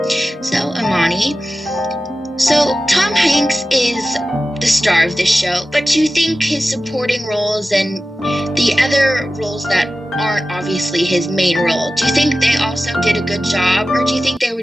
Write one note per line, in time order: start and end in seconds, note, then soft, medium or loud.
0.00 0.21 D#3 soft
0.00 0.88 G3 soft
0.00 0.41 C4 soft
0.00 0.88 A#4 soft
0.00 0.89 C5 medium
0.00 0.88 D5 soft
0.00 0.84 D#5 medium
0.00 0.88 F5 medium
0.41 0.86 C4 soft
0.83 2.45 D#2 soft
0.83 1.63 D#5 medium
0.83 1.66 A5 medium
1.28 1.92 G3 soft
1.66 2.33 C5 soft
1.66 1.72 G5 medium
1.74 2.48 G5 medium
1.74 1.80 A5 medium
1.78 2.45 D#5 soft
2.09 2.75 C4 soft
2.47 4.26 D#2 soft
2.47 2.68 F5 medium
2.47 2.69 A5 medium
2.67 3.10 G5 medium
2.67 3.12 A#5 medium
2.91 3.62 G3 soft
3.12 3.34 F5 medium
3.12 3.35 A5 medium
3.33 4.11 C5 soft
3.33 3.88 D#5 medium
3.33 3.91 G5 medium
3.83 4.31 C4 soft
3.94 4.03 A5 medium
4.04 4.12 G5 medium
4.13 4.22 F5 medium
4.22 4.30 G5 medium
4.28 6.21 D2 soft
4.28 7.68 D5 soft
4.28 7.71 F#5 medium
4.81 5.57 A3 soft
5.29 6.06 A4 soft
5.79 6.55 D4 soft
6.26 7.03 A2 soft
6.76 7.53 A3 soft
7.24 8.03 A4 soft
7.74 8.23 D4 soft
8.19 10.10 G2 medium
8.19 9.64 D5 medium
8.19 9.68 D6 medium
8.24 10.12 G1 medium
8.73 9.49 D4 soft
9.20 9.97 D3 soft
9.65 10.43 A#3 soft
9.65 10.11 F5 medium
9.65 10.14 F6 medium
10.12 10.90 D3 soft
10.12 11.52 G5 medium
10.12 11.55 G6 medium
10.62 11.38 D4 medium
11.11 11.86 D3 soft
11.55 12.05 A#3 soft
11.55 12.01 A5 medium
11.55 12.03 A6 medium
12.02 13.86 F1 medium
12.02 13.86 F2 medium
12.02 12.93 G5 medium
12.02 12.96 G6 medium
12.52 13.25 D4 soft
12.95 13.72 F3 medium
12.95 13.85 F5 medium
12.95 13.89 F6 medium
13.44 14.18 A3 soft
13.87 14.37 F2 medium
13.87 14.37 D5 medium
13.87 14.37 D6 medium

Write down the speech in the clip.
So, Imani, so Tom Hanks is the star of this show, but do you think his supporting roles and the other roles that aren't obviously his main role. Do you think they also did a good job, or do you think they were